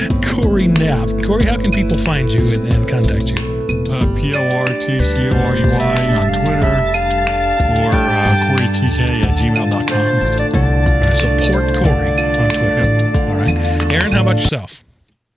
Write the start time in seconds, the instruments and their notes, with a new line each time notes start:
Already playing: steel-string acoustic guitar A3 C4 E4, ambient pad A3 C4 E4 G4 B4 D5 E5
0.10 upright bass G1, steel-string acoustic guitar A2, kick, closed hi-hat, shaker
0.42 steel-string acoustic guitar E4, kick, shaker
0.59 closed hi-hat, shaker
0.75 steel-string acoustic guitar A3, finger snap, closed hi-hat, shaker
1.08 shaker
1.24 closed hi-hat, shaker
1.40 steel-string acoustic guitar A2, kick, closed hi-hat, shaker
1.73 steel-string acoustic guitar E4, claves, shaker
1.90 closed hi-hat, shaker
1.94 closed hi-hat
1.98 closed hi-hat
2.02 finger snap, closed hi-hat
2.06 steel-string acoustic guitar A3, closed hi-hat, shaker
2.38 upright bass E1, steel-string acoustic guitar C4, kick, shaker
2.40 shaker
2.44 shaker
2.46 shaker
2.48 shaker
2.50 shaker
2.52 closed hi-hat, shaker
2.54 shaker
2.71 steel-string acoustic guitar A2, kick, closed hi-hat, shaker
3.03 upright bass B1, steel-string acoustic guitar E4, shaker
3.20 closed hi-hat, shaker
3.36 steel-string acoustic guitar A3, finger snap, closed hi-hat, shaker
3.69 upright bass E1, claves, shaker
3.85 closed hi-hat, shaker
4.01 upright bass G1, ambient pad G3, steel-string acoustic guitar G3, synth texture A5 A6, kick, closed hi-hat, shaker
4.10 ambient pad D4
4.34 steel-string acoustic guitar G4, clarinet D5, claves, shaker
4.51 ambient pad A4, closed hi-hat, shaker
4.67 steel-string acoustic guitar D4, finger snap, closed hi-hat, shaker
4.99 upright bass D2, steel-string acoustic guitar D4, clarinet B4, shaker
5.16 closed hi-hat, shaker
5.31 upright bass F1, steel-string acoustic guitar G3, clarinet C5, kick, closed hi-hat, shaker
5.64 steel-string acoustic guitar G4, kick, shaker
5.68 shaker
5.72 shaker
5.76 clarinet E5, shaker
5.80 closed hi-hat, shaker
5.97 steel-string acoustic guitar D4, finger snap, closed hi-hat, shaker
6.29 clarinet F5
6.46 closed hi-hat, shaker
6.62 steel-string acoustic guitar G3, clarinet E5, kick, closed hi-hat, shaker
6.94 steel-string acoustic guitar G4, clarinet F5, claves, shaker
7.11 closed hi-hat, shaker
7.27 steel-string acoustic guitar D4, finger snap, closed hi-hat, shaker
7.59 upright bass D2, steel-string acoustic guitar D4, kick, shaker
7.76 closed hi-hat, shaker
7.92 steel-string acoustic guitar G3, clarinet G5, kick, closed hi-hat, shaker
8.25 upright bass G2, steel-string acoustic guitar G4, shaker
8.29 shaker
8.34 shaker
8.37 shaker
8.42 closed hi-hat, shaker
8.46 shaker
8.50 shaker
8.54 finger snap, closed hi-hat, shaker
8.58 steel-string acoustic guitar D4, shaker
8.90 upright bass D2, shaker
9.07 closed hi-hat, shaker
9.15 shaker
9.23 upright bass D2, steel-string acoustic guitar D3, kick, closed hi-hat, shaker
9.31 shaker
9.41 ambient pad D5
9.56 steel-string acoustic guitar F4, claves, shaker
9.72 closed hi-hat
9.80 ambient pad F5, shaker
9.88 steel-string acoustic guitar A3, clarinet C5, finger snap, closed hi-hat, shaker
10.20 upright bass A1, steel-string acoustic guitar D4, shaker
10.27 shaker
10.32 shaker
10.38 clarinet D5, closed hi-hat, shaker
10.54 upright bass C2, steel-string acoustic guitar D3, clarinet D5, kick, closed hi-hat, shaker
10.86 steel-string acoustic guitar F4, kick, shaker
11.03 closed hi-hat, shaker
11.07 closed hi-hat
11.11 closed hi-hat
11.16 steel-string acoustic guitar A3, closed hi-hat
11.20 finger snap, closed hi-hat
11.24 closed hi-hat
11.28 closed hi-hat, shaker
11.32 closed hi-hat
11.52 clarinet C5, shaker
11.68 closed hi-hat, shaker
11.84 steel-string acoustic guitar D3, clarinet D5, kick, closed hi-hat, shaker
12.17 steel-string acoustic guitar F4, claves, shaker
12.34 closed hi-hat, shaker
12.49 steel-string acoustic guitar A3, finger snap, closed hi-hat, shaker
12.82 upright bass A1, steel-string acoustic guitar D4, kick, shaker
12.99 closed hi-hat, shaker
13.14 steel-string acoustic guitar D3, kick, closed hi-hat, shaker
13.47 upright bass E2, steel-string acoustic guitar F4, claves, shaker
13.65 closed hi-hat, shaker
13.67 shaker
13.70 shaker
13.75 shaker
13.78 steel-string acoustic guitar A3, finger snap, closed hi-hat, shaker
13.80 shaker
13.90 finger snap
14.01 finger snap
14.11 upright bass A1, claves, shaker
14.28 closed hi-hat, shaker
14.44 upright bass D2, steel-string acoustic guitar D3 A4, kick, closed hi-hat, crash, shaker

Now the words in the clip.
Corey Knapp. Corey, how can people find you and, and contact you? Uh, P O R T C O R E Y on Twitter or uh, CoreyTK at gmail.com. All right, so Port Corey on Twitter. Yep. All right. Aaron, how about yourself?